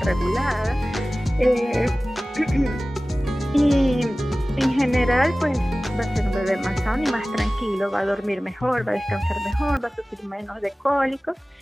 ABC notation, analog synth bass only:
X:1
M:4/4
L:1/16
Q:"Swing 16ths" 1/4=98
K:Abdor
V:1 name="Analog synth bass" clef=bass
F,,,6 A,,,4 z B,,,2 z3 | D,,6- D,, D,, E,,3 D,,2 D,,2 E,, | F,,6 A,,,4 z B,,,2 z3 | z16 |]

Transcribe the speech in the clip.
regulada. Y en general, pues va a ser un bebé más sano y más tranquilo, va a dormir mejor, va a descansar mejor, va a sufrir menos de cólicos